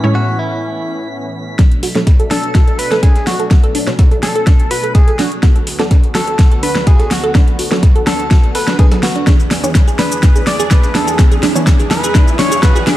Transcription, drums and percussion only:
1.59 kick loud
1.59 snare soft
1.59 closed hi-hat medium
1.71 closed hi-hat soft
1.83 snare medium
1.83 closed hi-hat medium
1.83 open hi-hat loud
1.95 snare soft
2.07 kick loud
2.07 snare loud
2.07 closed hi-hat medium
2.20 closed hi-hat soft
2.31 snare soft
2.31 closed hi-hat medium
2.31 open hi-hat medium
2.44 closed hi-hat soft
2.55 kick loud
2.55 snare soft
2.55 closed hi-hat medium
2.68 closed hi-hat soft
2.79 closed hi-hat medium
2.79 open hi-hat loud
2.91 snare medium
2.91 snare soft
2.91 closed hi-hat soft
3.03 kick loud
3.03 snare loud
3.03 closed hi-hat medium
3.15 snare medium
3.15 closed hi-hat soft
3.27 snare medium
3.27 closed hi-hat medium
3.27 open hi-hat medium
3.40 closed hi-hat soft
3.51 kick loud
3.51 snare medium
3.51 closed hi-hat medium
3.63 closed hi-hat soft
3.75 closed hi-hat medium
3.75 open hi-hat loud
3.87 snare soft
3.87 closed hi-hat soft
3.99 kick loud
3.99 snare loud
3.99 closed hi-hat medium
4.11 closed hi-hat soft
4.23 snare medium
4.23 closed hi-hat medium
4.23 open hi-hat loud
4.35 closed hi-hat soft
4.47 kick loud
4.47 snare medium
4.47 closed hi-hat medium
4.60 closed hi-hat soft
4.71 closed hi-hat medium
4.71 open hi-hat loud
4.84 closed hi-hat soft
4.95 kick loud
4.95 snare loud
4.95 closed hi-hat medium
5.08 closed hi-hat soft
5.19 snare medium
5.19 closed hi-hat medium
5.19 open hi-hat medium
5.32 closed hi-hat soft
5.43 kick loud
5.43 snare medium
5.43 closed hi-hat medium
5.56 closed hi-hat soft
5.67 snare medium
5.67 closed hi-hat medium
5.67 open hi-hat loud
5.80 snare soft
5.80 closed hi-hat soft
5.91 kick loud
5.91 snare loud
5.91 closed hi-hat medium
6.04 closed hi-hat soft
6.15 snare medium
6.15 closed hi-hat medium
6.15 open hi-hat medium
6.27 closed hi-hat soft
6.39 kick loud
6.39 snare medium
6.39 closed hi-hat medium
6.51 closed hi-hat soft
6.63 closed hi-hat medium
6.63 open hi-hat loud
6.75 snare medium
6.75 closed hi-hat soft
6.87 kick loud
6.87 snare loud
6.87 closed hi-hat medium
7.00 snare medium
7.00 closed hi-hat soft
7.11 snare medium
7.11 closed hi-hat medium
7.11 open hi-hat loud
7.24 closed hi-hat soft
7.35 kick loud
7.35 snare medium
7.35 closed hi-hat medium
7.48 closed hi-hat soft
7.59 closed hi-hat medium
7.59 open hi-hat loud
7.71 snare medium
7.71 closed hi-hat soft
7.83 kick loud
7.83 snare loud
7.83 closed hi-hat medium
7.96 closed hi-hat soft
8.07 snare medium
8.07 closed hi-hat medium
8.07 open hi-hat medium
8.20 closed hi-hat soft
8.31 kick loud
8.31 snare medium
8.31 closed hi-hat medium
8.44 closed hi-hat soft
8.55 snare loud
8.55 closed hi-hat medium
8.55 open hi-hat loud
8.68 snare medium
8.68 snare loud
8.68 closed hi-hat medium
8.79 kick loud
8.79 snare loud
8.79 closed hi-hat medium
8.91 snare loud
8.91 closed hi-hat medium
8.91 closed hi-hat soft
9.03 snare medium
9.03 snare soft
9.03 closed hi-hat medium
9.03 open hi-hat medium
9.16 closed hi-hat soft
9.27 kick loud
9.27 snare medium
9.27 closed hi-hat medium
9.27 shaker medium
9.40 closed hi-hat soft
9.40 shaker soft
9.51 snare medium
9.51 closed hi-hat medium
9.51 open hi-hat loud
9.64 closed hi-hat soft
9.64 shaker medium
9.75 kick loud
9.75 snare loud
9.75 snare medium
9.75 closed hi-hat medium
9.75 shaker medium
9.88 closed hi-hat soft
9.88 shaker soft
9.99 snare medium
9.99 closed hi-hat medium
9.99 open hi-hat loud
10.12 closed hi-hat soft
10.12 shaker medium
10.23 kick loud
10.23 snare medium
10.23 closed hi-hat medium
10.23 shaker medium
10.36 closed hi-hat soft
10.36 shaker soft
10.47 snare medium
10.47 closed hi-hat medium
10.47 open hi-hat loud
10.60 snare medium
10.60 closed hi-hat soft
10.60 shaker medium
10.71 kick loud
10.71 snare medium
10.71 snare loud
10.71 closed hi-hat medium
10.71 shaker medium
10.83 snare medium
10.83 closed hi-hat soft
10.83 shaker soft
10.95 snare medium
10.95 closed hi-hat medium
10.95 open hi-hat medium
11.08 closed hi-hat soft
11.08 shaker medium
11.19 kick loud
11.19 snare medium
11.19 closed hi-hat medium
11.19 shaker medium
11.31 closed hi-hat soft
11.31 shaker soft
11.43 snare medium
11.43 closed hi-hat medium
11.43 open hi-hat loud
11.56 closed hi-hat soft
11.56 shaker medium
11.67 kick loud
11.67 snare medium
11.67 snare loud
11.67 closed hi-hat loud
11.67 closed hi-hat medium
11.67 shaker medium
11.80 closed hi-hat soft
11.80 shaker soft
11.91 snare medium
11.91 closed hi-hat medium
11.91 open hi-hat medium
12.04 closed hi-hat soft
12.04 shaker medium
12.15 kick loud
12.15 snare medium
12.15 closed hi-hat medium
12.15 shaker medium
12.28 closed hi-hat soft
12.28 shaker soft
12.39 snare medium
12.39 closed hi-hat medium
12.39 open hi-hat loud
12.52 closed hi-hat soft
12.52 shaker medium
12.63 kick loud
12.63 snare loud
12.63 snare medium
12.63 closed hi-hat medium
12.63 shaker medium
12.76 closed hi-hat soft
12.76 shaker soft
12.87 snare medium
12.87 closed hi-hat medium
12.87 open hi-hat medium

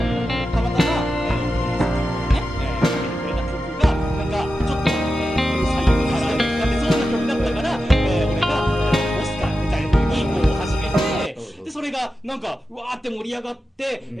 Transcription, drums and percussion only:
0.53 floor tom medium
0.79 snare loud
1.29 floor tom medium
1.54 floor tom medium
1.80 floor tom medium
2.31 kick medium
2.57 floor tom medium
2.83 snare loud
3.33 floor tom medium
3.84 kick loud
3.84 floor tom loud
4.60 floor tom medium
4.87 snare loud
5.62 floor tom medium
5.87 kick medium
5.87 floor tom medium
6.64 floor tom medium
6.90 snare loud
7.40 floor tom medium
7.90 kick loud
7.90 floor tom loud
8.67 floor tom medium
8.92 snare loud
9.43 floor tom medium
9.68 floor tom medium
9.93 kick medium
9.93 floor tom medium
10.44 kick medium
10.70 floor tom medium
10.96 snare loud

